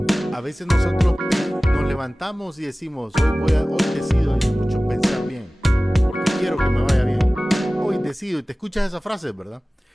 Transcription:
Already playing: tonewheel organ D#3 F#3 G#3 B3 F#4
0.09 snare, closed hi-hat
0.69 upright bass F#1, tonewheel organ E3 F#3 A#3 C#4 F#4, kick, closed hi-hat
1.01 kick, closed hi-hat
1.18 tonewheel organ E3 F#3 A#3 C#4 F#4
1.32 snare, closed hi-hat
1.63 upright bass F#1, tonewheel organ E3 F#3 A#3 C#4 F#4, kick
3.14 upright bass D#2, tonewheel organ D#3 G3 A#3 C#4 G4, kick, closed hi-hat
3.48 kick, closed hi-hat
3.79 snare, closed hi-hat
4.11 upright bass A#1, kick
4.40 upright bass G#1, tonewheel organ D#3 F#3 G#3 B3 F#4, closed hi-hat
5.03 snare, closed hi-hat
5.63 upright bass F#1, tonewheel organ E3 F#3 A#3 C#4 F#4, kick, closed hi-hat
5.96 kick, closed hi-hat
6.13 tonewheel organ E3 F#3 A#3 C#4 F#4
6.26 snare, closed hi-hat
6.58 upright bass F#1, tonewheel organ E3 F#3 A#3 C#4 F#4
6.87 upright bass G#1, tonewheel organ D#3 F#3 G#3 B3 F#4, kick, closed hi-hat
7.21 kick
7.36 tonewheel organ D#3 F#3 G#3 B3 F#4
7.51 snare, closed hi-hat

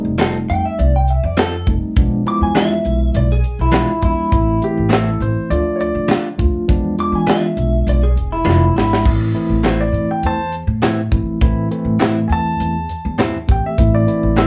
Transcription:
Already playing: tine electric piano G3 A3 C4 D#4
0.05 upright bass F1
0.18 clean electric guitar F3 C4 D#4 A4, snare, closed hi-hat
0.50 upright bass F2, clean electric guitar G5, closed hi-hat
0.65 clean electric guitar E5
0.79 upright bass C2, clean electric guitar D5, closed hi-hat
0.96 clean electric guitar G5
1.08 clean electric guitar E5, closed hi-hat
1.23 upright bass F2, clean electric guitar D5
1.37 clean electric guitar F3 C4 D#4 A4, snare, closed hi-hat
1.67 upright bass F1, tine electric piano G3 A3 C4 D#4, kick, closed hi-hat
1.83 muted upright bass stroke
1.96 upright bass E1, tine electric piano F3 G#3 B3 D4, kick, closed hi-hat
2.26 tine electric piano F3 G#3 B3 E4, clean electric guitar D6, closed hi-hat
2.41 upright bass E2, clean electric guitar G#5
2.55 clean electric guitar E3 G#3 D4 F4 E5, snare, closed hi-hat
2.85 upright bass B1, closed hi-hat
3.14 upright bass B1, clean electric guitar D5, closed hi-hat
3.32 clean electric guitar G#4
3.44 closed hi-hat
3.59 upright bass B1, clean electric guitar E4
3.72 clean electric guitar E3 G#3 D4 F4, snare, closed hi-hat
4.02 upright bass E2, tine electric piano F3 G#3 B3 D4, clean electric guitar E4, kick, closed hi-hat
4.32 upright bass A1, tine electric piano E3 A3 C4 E4, kick, closed hi-hat
4.61 tine electric piano E3 A3 C4 E4, upright piano G4, closed hi-hat
4.77 upright bass A1
4.89 clean electric guitar A2 A3 C4 E4, upright piano A4, snare, closed hi-hat
5.20 upright bass A1, upright piano C5, closed hi-hat
5.50 upright bass D2, tine electric piano F3 A3 D4 F4, upright piano D5, closed hi-hat
5.76 upright piano C#5
5.80 upright piano D5, closed hi-hat
5.95 upright bass D3
6.08 clean electric guitar D3 A3 D4 F4, snare, closed hi-hat
6.38 upright bass D2, tine electric piano F3 A3 D4 F4, kick, closed hi-hat
6.54 muted upright bass stroke
6.68 upright bass E2, tine electric piano F3 G#3 B3 D4, kick, closed hi-hat
6.98 tine electric piano G#3 B3 D4 F4, clean electric guitar D6, closed hi-hat
7.12 upright bass E3, clean electric guitar G#5
7.27 clean electric guitar E3 G#3 D4 F4 E5, snare, closed hi-hat
7.57 upright bass B1, closed hi-hat
7.87 upright bass B1, clean electric guitar D5, closed hi-hat
8.03 clean electric guitar G#4
8.16 upright bass E1, closed hi-hat
8.32 clean electric guitar E4
8.45 upright bass F1, clean electric guitar E3 G#3 D4 F4
8.49 snare
8.75 upright bass G#1, tine electric piano F3 G#3 B3 D4, clean electric guitar E4, snare
8.93 snare
9.05 upright bass A1, tine electric piano E3 A3 C4 E4, kick, crash
9.34 tine electric piano E3 A3 C4 E4, closed hi-hat
9.49 upright bass A1
9.63 clean electric guitar A2 E3 C4 E4, upright piano C5, snare, closed hi-hat
9.81 upright piano D5
9.93 upright bass A2, closed hi-hat
10.11 upright piano G5
10.23 upright bass E2, upright piano C5 A5, closed hi-hat
10.52 closed hi-hat
10.67 upright bass A2
10.82 clean electric guitar A2 E3 C4 E4, snare, closed hi-hat
11.12 upright bass A1, tine electric piano E3 A3 C4 E4, kick, closed hi-hat
11.26 muted upright bass stroke
11.41 upright bass A2, tine electric piano E3 A3 C4 E4, kick, closed hi-hat
11.71 tine electric piano E3 A3 C4 E4, closed hi-hat
11.85 upright bass A2
12.00 clean electric guitar A2 E3 C4 E4, snare, closed hi-hat
12.28 upright bass E2, upright piano G#5, closed hi-hat
12.32 upright piano A5
12.60 upright bass E2, closed hi-hat
12.89 closed hi-hat
13.05 upright bass E2
13.18 clean electric guitar A2 E3 C4 E4, snare, closed hi-hat
13.48 upright bass A2, tine electric piano E3 A3 C4 G4, upright piano G5, kick, closed hi-hat
13.66 upright piano E5
13.78 upright bass A1, tine electric piano E3 A3 C4 E4, kick, closed hi-hat
13.95 upright piano D5
14.07 tine electric piano E3 A3 C4 E4, closed hi-hat
14.23 upright bass A1
14.36 clean electric guitar A2 E3 C4 E4, upright piano E4 C5, snare, closed hi-hat

